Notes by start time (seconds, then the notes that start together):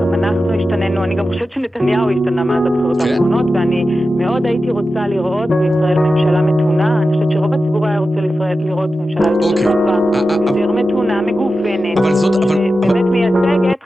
Already playing: F#2 F3 A#3 C#4 F4 F#4 A#4 C#5 D#5
1.80 C#3 B3 F4 F#4
2.49 B3 G#4
3.18 C#3 F3 G#3 B3 F4
5.50 D#3 D#4 F#4 C#5
5.96 D#3 D#4 F#4 D#5
9.19 G#3 D#4 F4 F#4 A#4 C5
9.65 G#3 D#4 F4 F#4 A#4 D#5
11.96 G3 F#4 A4 B4
12.88 F#3 F4 G#4 A#4
13.34 F#3 F4 G#4 A#4